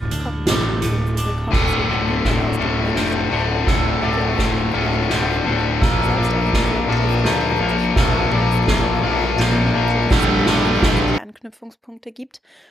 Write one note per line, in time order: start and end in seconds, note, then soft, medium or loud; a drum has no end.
0.00 0.10 D1 medium
0.00 1.19 D2 medium
0.00 0.81 A2 medium
0.00 0.48 F6 medium
0.11 0.46 D2 medium
0.11 1.17 D3 medium
0.11 closed hi-hat medium
0.47 0.81 A1 medium
0.47 1.55 A3 medium
0.47 1.17 D6 medium
0.47 snare loud
0.47 closed hi-hat medium
0.82 1.52 D1 medium
0.82 1.54 A2 medium
0.82 closed hi-hat medium
1.17 1.54 D3 medium
1.17 1.54 D6 medium
1.17 closed hi-hat medium
1.51 1.84 D1 medium
1.51 1.88 D2 medium
1.51 3.33 D2 medium
1.51 1.88 A2 medium
1.51 1.89 D3 medium
1.51 1.90 E6 medium
1.51 kick medium
1.51 snare soft
1.51 crash loud
1.88 2.20 D1 medium
1.88 2.58 D2 medium
1.88 2.58 A2 medium
1.88 2.58 D3 medium
1.88 2.59 A3 medium
1.88 2.61 D6 medium
1.88 ride medium
2.24 2.56 D1 medium
2.24 2.96 C4 soft
2.24 kick medium
2.24 snare soft
2.24 ride medium
2.59 2.91 D1 medium
2.59 2.95 D2 medium
2.59 2.95 A2 medium
2.59 2.95 D3 medium
2.59 4.03 A3 medium
2.59 2.97 F6 medium
2.59 ride medium
2.96 3.27 F1 medium
2.96 3.29 D2 medium
2.96 3.30 A2 medium
2.96 3.30 D3 medium
2.96 4.38 C4 medium
2.96 3.68 G6 medium
2.96 snare medium
2.96 ride medium
3.31 3.63 D1 medium
3.31 3.65 D2 medium
3.31 3.66 A2 medium
3.31 3.67 D3 medium
3.31 5.12 D3 medium
3.31 ride medium
3.67 3.98 D1 medium
3.67 4.02 D2 medium
3.67 5.47 D2 medium
3.67 4.02 A2 medium
3.67 4.02 D3 medium
3.67 4.04 E6 medium
3.67 kick loud
3.67 snare medium
3.67 ride medium
4.02 4.34 D1 medium
4.02 4.72 D2 medium
4.02 4.73 A2 medium
4.02 4.73 D3 medium
4.02 4.74 A3 medium
4.02 4.75 D6 medium
4.02 ride medium
4.38 4.70 D1 medium
4.38 5.11 C4 medium
4.38 kick medium
4.38 snare medium
4.38 ride medium
4.74 5.06 D1 medium
4.74 5.08 D2 medium
4.74 5.09 A2 medium
4.74 5.09 D3 medium
4.74 5.83 A3 medium
4.74 5.11 F6 medium
4.74 ride medium
5.09 5.42 D1 medium
5.09 5.44 D2 medium
5.09 5.45 A2 medium
5.09 5.45 D3 medium
5.09 5.83 C4 medium
5.09 5.82 G6 medium
5.09 snare medium
5.09 ride medium
5.45 5.77 D1 medium
5.45 5.80 D2 medium
5.45 5.80 A2 medium
5.45 5.81 D3 medium
5.45 5.83 D3 medium
5.45 ride medium
5.82 6.13 A#1 medium
5.82 6.17 A#2 medium
5.82 7.97 A#2 medium
5.82 6.17 F3 medium
5.82 6.17 A#3 medium
5.82 6.18 E6 medium
5.82 kick loud
5.82 snare medium
5.82 ride medium
6.17 6.49 A#1 medium
6.17 6.88 A#2 medium
6.17 6.89 F3 medium
6.17 6.89 A#3 loud
6.17 6.89 D4 medium
6.17 6.90 D6 medium
6.17 ride medium
6.53 6.84 A#1 medium
6.53 7.26 F4 medium
6.53 kick medium
6.53 snare medium
6.53 ride medium
6.88 7.21 A#1 medium
6.88 7.25 A#2 medium
6.88 7.25 F3 medium
6.88 7.26 A#3 medium
6.88 8.32 D4 medium
6.88 7.25 F6 medium
6.88 ride loud
7.24 7.55 D2 medium
7.24 7.59 A#2 medium
7.24 7.60 F3 medium
7.24 7.61 A#3 medium
7.24 8.67 F4 medium
7.24 7.97 G6 medium
7.24 snare medium
7.24 ride medium
7.60 7.91 A#1 medium
7.60 7.96 A#2 medium
7.60 7.96 F3 medium
7.60 7.97 A#3 medium
7.60 9.75 A#3 medium
7.60 ride medium
7.96 8.27 A#1 medium
7.96 8.31 A#2 medium
7.96 10.11 A#2 medium
7.96 8.32 F3 medium
7.96 8.32 A#3 loud
7.96 8.33 E6 medium
7.96 kick loud
7.96 snare medium
7.96 ride medium
8.31 8.63 A#1 medium
8.31 9.03 A#2 medium
8.31 9.03 F3 medium
8.31 9.04 A#3 medium
8.31 9.03 D4 medium
8.31 9.04 D6 medium
8.31 ride medium
8.67 8.99 A#1 medium
8.67 9.40 F4 medium
8.67 kick medium
8.67 snare medium
8.67 ride medium
9.03 9.34 A#1 medium
9.03 9.38 A#2 medium
9.03 9.39 F3 medium
9.03 9.39 A#3 medium
9.03 10.46 D4 medium
9.03 9.39 F6 medium
9.03 ride medium
9.38 9.69 A#1 medium
9.38 9.75 A#2 medium
9.38 9.76 F3 medium
9.38 9.76 A#3 medium
9.38 10.14 F4 medium
9.38 10.11 G6 medium
9.38 snare medium
9.38 ride medium
9.75 10.05 A#1 medium
9.75 10.10 A#2 medium
9.75 10.11 F3 medium
9.75 10.46 A#3 medium
9.75 10.11 A#3 medium
9.75 ride medium
10.11 10.41 A#1 medium
10.11 10.45 G2 medium
10.11 11.18 G2 medium
10.11 10.45 D3 medium
10.11 10.46 G3 medium
10.11 10.47 E6 medium
10.11 kick loud
10.11 snare medium
10.11 crash medium
10.46 10.77 A#1 medium
10.46 11.17 G2 medium
10.46 11.17 D3 medium
10.46 11.18 G3 medium
10.46 11.16 A#3 medium
10.46 11.18 D6 medium
10.46 snare medium
10.46 ride medium
10.82 11.13 A#1 medium
10.82 11.18 D4 medium
10.82 kick medium
10.82 snare medium
10.82 ride medium